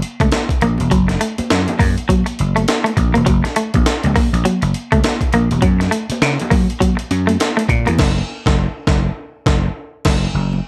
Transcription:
0.02 closed hi-hat
0.20 slap bass C#2, clean electric guitar A3, kick, closed hi-hat, high conga
0.32 snare, closed hi-hat, high conga
0.49 kick, closed hi-hat, muted conga
0.61 slap bass A#1, clean electric guitar A#3, closed hi-hat
0.78 slap bass E1, closed hi-hat, high conga
0.91 slap bass F#1, clean electric guitar F#3, kick, closed hi-hat
1.08 muted clean electric guitar stroke, snare, closed hi-hat, muted conga
1.21 clean electric guitar A3, closed hi-hat
1.38 muted slap bass stroke, closed hi-hat, high conga
1.50 slap bass F#2, snare, closed hi-hat, muted conga
1.68 closed hi-hat, muted conga, high conga, low conga
1.79 slap bass F#2, clean electric guitar A#3, kick, open hi-hat, low conga
1.98 closed hi-hat
2.09 clean electric guitar F#3, kick, closed hi-hat, muted conga, high conga
2.26 muted clean electric guitar stroke, closed hi-hat
2.39 slap bass F#1, closed hi-hat
2.56 clean electric guitar A3, closed hi-hat, high conga
2.68 snare, closed hi-hat, high conga
2.84 clean electric guitar A3, closed hi-hat
2.97 slap bass A#1, muted clean electric guitar stroke, kick, closed hi-hat
3.14 slap bass E1, clean electric guitar A#3, closed hi-hat, high conga
3.26 slap bass F#1, clean electric guitar F#3, kick, closed hi-hat
3.44 muted clean electric guitar stroke, snare, closed hi-hat, muted conga
3.56 clean electric guitar A3, closed hi-hat
3.74 slap bass A#1, kick, closed hi-hat, high conga
3.86 snare, closed hi-hat, muted conga
4.04 slap bass C#2, closed hi-hat, high conga, low conga
4.16 clean electric guitar A#3, kick, open hi-hat, low conga
4.33 slap bass A#1, closed hi-hat
4.45 clean electric guitar F#3, closed hi-hat, high conga
4.62 slap bass F#1, muted clean electric guitar stroke, closed hi-hat
4.74 closed hi-hat
4.92 slap bass C#2, clean electric guitar A3, kick, closed hi-hat, high conga
5.04 snare, closed hi-hat, muted conga, high conga
5.21 kick, closed hi-hat, muted conga
5.33 slap bass A#1, clean electric guitar A#3, closed hi-hat
5.51 slap bass E1, closed hi-hat, high conga
5.62 slap bass F#2, clean electric guitar F#3, kick, closed hi-hat
5.80 muted clean electric guitar stroke, snare, closed hi-hat, muted conga
5.91 clean electric guitar A3, closed hi-hat
6.10 muted slap bass stroke, closed hi-hat, high conga
6.22 slap bass C#3, snare, closed hi-hat
6.40 closed hi-hat, high conga, low conga
6.50 slap bass F#3, clean electric guitar A#3, kick, open hi-hat, low conga
6.70 closed hi-hat
6.80 clean electric guitar F#3, kick, closed hi-hat, muted conga, high conga
6.97 muted clean electric guitar stroke, closed hi-hat, muted conga
7.11 slap bass F#2, closed hi-hat
7.27 clean electric guitar A3, closed hi-hat, high conga
7.40 snare, closed hi-hat, high conga
7.57 clean electric guitar A3, closed hi-hat, muted conga
7.69 slap bass A#2, muted clean electric guitar stroke, kick, closed hi-hat
7.86 slap bass E2, clean electric guitar A#3, closed hi-hat, high conga
7.99 slap bass F#1, kick, snare, crash
8.46 slap bass F#1, kick, snare
8.87 slap bass F#1, kick, snare
9.46 slap bass F#1, kick, snare
10.05 slap bass F#1, kick, snare, crash
10.34 slap bass F#1
10.53 muted conga

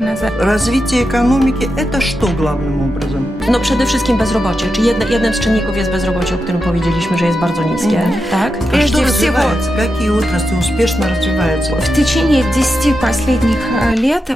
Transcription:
Already playing: grand piano C#3 F#3 A3 F#4 A4, ambient pad C#3 F#3 E4, lead electric guitar D5
0.20 sub bass A1, grand piano A4, cajon slap
0.60 grand piano C#3, cajon bass
1.00 sub bass F#1, grand piano F#4, cajon bass
1.20 grand piano A3
1.40 sub bass F#1, grand piano A4, cajon slap
1.60 grand piano C#4
1.80 sub bass F#1, grand piano A4, cajon slap
1.99 grand piano C#5
2.19 sub bass G1, grand piano G3, ambient pad G3 F#4 B4, cajon bass
2.40 grand piano D4
2.60 grand piano G3, cajon slap
2.80 grand piano D4
3.01 grand piano G3, cajon slap
3.21 grand piano D4
3.41 sub bass A1, grand piano G3, lead electric guitar B4, cajon slap
3.60 grand piano D4
3.81 grand piano G3, cajon slap
4.01 grand piano D4
4.21 sub bass G1, grand piano G3, lead electric guitar D5, cajon bass
4.41 grand piano D4
4.61 sub bass E1, grand piano G3, cajon slap
4.81 grand piano D4
5.01 sub bass E1, grand piano G3, lead electric guitar C#5, cajon bass
5.21 grand piano D4
5.41 sub bass F#1, grand piano F#3, cajon bass
5.60 grand piano C#4
5.81 grand piano F#4, cajon slap
6.00 grand piano C#4
6.20 grand piano F#4, lead electric guitar A4, cajon slap
6.40 grand piano C#4
6.60 sub bass A1, grand piano F#4, lead electric guitar C#5, cajon slap
6.80 grand piano F#3, lead electric guitar B4
7.01 grand piano G3
7.22 grand piano D4
7.42 grand piano F4
7.61 grand piano D4
7.82 grand piano F4
8.01 grand piano D4
8.21 grand piano F4
8.41 grand piano G3
8.61 sub bass C2, grand piano C3, ambient pad D#3 C4 D#4, cajon bass, shaker
8.81 shaker
9.01 grand piano G3, lead electric guitar D5, cajon slap
9.21 sub bass C2, shaker
9.40 sub bass C2, grand piano D#4, lead electric guitar D#5, cajon slap, shaker
9.61 cajon slap, shaker
9.80 grand piano G3, cajon slap, shaker
9.99 shaker
10.20 grand piano D#4, lead electric guitar F5, cajon slap, shaker
10.39 shaker
10.61 cajon bass, shaker
10.81 shaker
11.01 grand piano C5, lead electric guitar D#5, cajon slap, shaker
11.21 shaker
11.40 sub bass A#1, grand piano G4, cajon bass
11.61 shaker
11.80 sub bass C2, grand piano C3, ambient pad C3 G#3 D#4, lead electric guitar D5, cajon bass, shaker
12.01 shaker
12.21 grand piano G#3, cajon slap
12.41 lead electric guitar C5, shaker
12.61 grand piano C4, cajon slap, shaker
12.81 cajon slap, shaker
13.01 sub bass C2, grand piano G#3, lead electric guitar D5, cajon slap, shaker
13.20 shaker
13.41 grand piano C4, lead electric guitar C5, cajon bass, shaker
13.60 shaker
13.81 sub bass A#1, cajon bass, shaker

